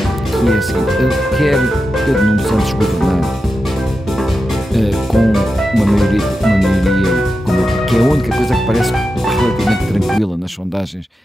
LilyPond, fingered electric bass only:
\new Staff \with { instrumentName = "Fingered electric bass" } { \clef bass \time 4/4 \key c \lydian \tempo 4 = 141 c,4. c,16 c,4~ c,16 c,4 | c,4. c,16 c,4~ c,16 c,4 | c,4. c,16 c,4~ c,16 c,4 | c,4. c,16 c,4~ c,16 c,4 |
b,,4. b,,16 b,,4~ b,,16 b,,4 | b,,4. b,,16 b,,4~ b,,16 a,,4 | }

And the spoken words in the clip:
que é a seguinte: quer Pedro Nuno Santos governar uh, com uma maioria, uma maioria que é a única coisa que parece relativamente tranquila nas sondagens,